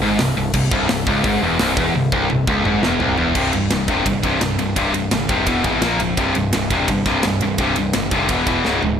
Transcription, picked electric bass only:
0.01 0.18 G#1 loud
0.20 0.36 C1 medium
0.37 0.53 C1 medium
0.54 0.70 C1 medium
0.71 0.88 C1 medium
0.89 1.05 C1 medium
1.07 1.23 C#1 medium
1.25 1.41 G#1 medium
1.41 1.58 E1 loud
1.60 1.76 C1 loud
1.77 1.93 E1 medium
1.95 2.11 C1 medium
2.12 2.29 C1 loud
2.30 2.46 C1 medium
2.48 2.64 C#1 loud
2.65 2.82 G#1 loud
2.83 2.99 E1 loud
3.01 3.17 C1 loud
3.18 3.34 E1 medium
3.35 3.52 C1 medium
3.53 3.69 C1 medium
3.71 3.87 C1 medium
3.88 4.04 E1 medium
4.07 4.23 G1 medium
4.24 4.40 C1 medium
4.41 4.57 C1 medium
4.58 4.75 C1 medium
4.77 4.93 C1 medium
4.94 5.10 C1 medium
5.12 5.28 G1 medium
5.29 5.47 F1 medium
5.47 5.63 E1 medium
5.65 5.81 G#1 medium
5.82 5.98 A#1 medium
6.00 6.16 C#1 medium
6.18 6.34 C1 medium
6.36 6.52 C1 medium
6.54 6.70 C1 medium
6.71 6.87 E1 medium
6.89 7.05 G1 loud
7.06 7.22 C1 medium
7.25 7.41 C1 loud
7.43 7.58 C1 medium
7.59 7.75 C1 medium
7.78 7.94 C1 medium
7.95 8.11 G1 medium
8.11 8.28 F1 medium
8.29 8.45 E1 medium
8.47 8.63 E1 medium
8.65 8.81 C#1 loud
8.83 8.99 C#1 medium

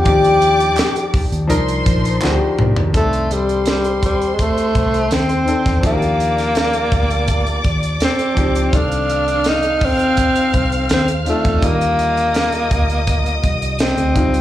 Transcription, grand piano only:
0.04 1.38 F3 medium
0.04 1.38 D4 medium
0.04 1.39 D#4 medium
0.04 1.39 G4 medium
1.47 2.15 F3 medium
1.47 2.16 D4 medium
1.47 2.16 D#4 medium
1.47 2.17 A#4 loud
2.21 2.88 F3 medium
2.21 2.88 D4 medium
2.21 2.89 D#4 medium
2.21 2.29 F#4 medium
2.30 2.93 G4 medium
2.92 4.26 D#3 medium
2.92 4.27 C4 medium
2.92 4.27 D4 medium
2.92 4.27 A4 medium
5.45 5.80 D#3 medium
5.45 5.80 C4 medium
5.45 5.81 D4 medium
5.45 5.81 A4 medium
5.81 7.15 F3 medium
5.81 7.16 D4 medium
5.81 7.16 D#4 medium
5.81 5.90 F#4 medium
5.91 7.20 G4 medium
8.35 8.69 F3 medium
8.35 8.70 D4 medium
8.35 8.70 D#4 medium
8.35 8.71 G4 medium
8.72 10.06 D#3 medium
8.72 10.06 C4 medium
8.72 10.07 A4 medium
8.72 10.07 D5 medium
11.24 11.59 D#3 medium
11.24 11.59 C4 medium
11.24 11.60 D4 medium
11.24 11.60 F4 medium
11.60 12.96 D3 medium
11.60 12.95 D#3 medium
11.60 12.95 G3 medium
11.60 12.96 F4 medium
14.13 14.40 D#3 medium
14.13 14.40 G3 medium
14.13 14.40 D#4 medium
14.13 14.40 F4 medium

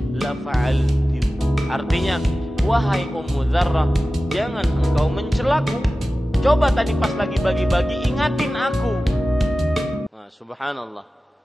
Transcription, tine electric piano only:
0.00 0.57 A#3 medium
0.00 0.57 C#4 medium
0.00 0.53 D#4 medium
0.00 0.54 F#4 medium
0.00 0.57 G#4 medium
0.53 1.22 B3 medium
0.53 1.22 D#4 medium
0.53 1.22 E4 medium
0.53 0.62 F#4 medium
0.61 1.26 G#4 medium
1.39 1.71 B3 medium
1.39 1.71 D#4 medium
1.39 1.71 E4 medium
1.39 1.72 G#4 medium
1.88 2.31 B3 medium
1.88 2.31 D#4 medium
1.88 2.32 E4 medium
1.88 2.32 G#4 medium
2.57 3.20 B3 medium
2.57 3.21 D#4 medium
2.57 3.21 E4 medium
2.57 3.21 G#4 medium
3.60 4.23 B3 medium
3.60 4.23 D#4 medium
3.60 4.24 E4 medium
3.60 4.24 G#4 loud
4.62 4.74 B3 medium
4.62 4.75 D#4 medium
4.62 4.75 E4 medium
4.62 4.75 G#4 medium
4.81 5.62 B3 medium
4.81 5.63 D#4 medium
4.81 5.63 E4 medium
4.81 5.63 A#4 medium
6.34 6.65 A#3 medium
6.34 6.65 C#4 medium
6.34 6.66 D#4 medium
6.34 6.66 F#4 loud
6.86 7.17 A#3 medium
6.86 7.17 C#4 medium
6.86 7.18 D#4 medium
6.86 7.18 F#4 medium
7.36 7.78 A#3 medium
7.36 7.78 C#4 medium
7.36 7.78 D#4 medium
7.36 7.79 F#4 medium
8.04 8.66 A#3 medium
8.04 8.66 C#4 medium
8.04 8.67 D#4 medium
8.04 8.67 F#4 medium
9.06 9.68 A#3 medium
9.06 9.68 C#4 medium
9.06 9.69 D#4 medium
9.06 9.69 F#4 medium

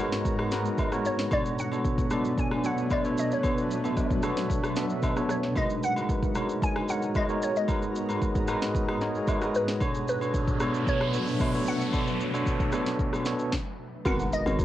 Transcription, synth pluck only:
1.06 1.30 C#5 medium
1.33 1.60 D5 medium
1.60 2.08 F#5 loud
2.39 2.66 G#5 loud
2.66 2.92 F#5 medium
2.93 3.04 D5 medium
3.19 3.32 D#5 medium
3.33 4.34 C#5 medium
5.31 5.55 C#5 medium
5.57 5.84 D#5 loud
5.84 6.33 F#5 loud
6.64 6.90 G#5 loud
6.90 7.17 F#5 medium
7.17 7.41 D#5 medium
7.43 7.56 C#5 medium
7.57 8.59 D#5 medium
9.56 10.08 B4 medium
10.09 10.84 B4 medium
10.89 11.70 C#5 loud
11.68 12.70 F#5 medium
14.07 14.34 F#5 loud
14.33 14.65 D#5 loud

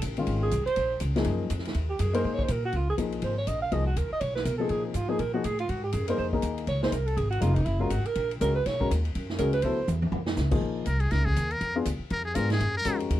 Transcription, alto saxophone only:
0.43 0.65 G#4 medium
0.65 0.98 C5 loud
1.89 2.02 G4 medium
2.00 2.14 G#4 medium
2.15 2.26 A#4 medium
2.25 2.35 C5 medium
2.34 2.45 C#5 loud
2.43 2.53 C5 medium
2.51 2.64 A#4 medium
2.65 2.77 F#4 medium
2.76 2.89 F4 medium
2.89 2.95 G#4 medium
3.24 3.37 C5 medium
3.38 3.49 C#5 medium
3.47 3.61 D#5 medium
3.62 3.74 F5 loud
3.72 3.86 D#5 medium
3.86 3.98 F#4 medium
3.97 4.11 A#4 medium
4.12 4.22 D#5 loud
4.20 4.34 C#5 medium
4.35 4.46 B4 medium
4.44 4.57 A#4 medium
4.58 4.72 A4 medium
4.71 4.85 G#4 medium
4.86 4.97 C4 soft
4.95 5.10 F4 medium
5.09 5.21 G#4 medium
5.20 5.33 A#4 medium
5.33 5.46 F#4 medium
5.44 5.59 G#4 loud
5.60 5.71 F4 medium
5.69 5.83 F#4 medium
5.83 5.94 G4 medium
5.93 6.07 G#4 medium
6.08 6.17 A#4 medium
6.18 6.27 C5 medium
6.68 6.82 C#5 medium
6.83 6.94 C5 medium
6.93 7.08 A#4 medium
7.06 7.18 A4 loud
7.17 7.30 G#4 medium
7.30 7.43 F#4 medium
7.42 7.56 F4 medium
7.55 7.67 D#4 medium
7.65 7.82 E4 medium
7.80 7.92 F4 medium
7.91 8.07 F#4 medium
8.06 8.30 A#4 loud
8.41 8.54 A#4 medium
8.55 8.67 B4 loud
8.66 8.90 C#5 loud
9.39 9.53 A#4 medium
9.53 9.64 B4 loud
9.63 9.88 C5 medium

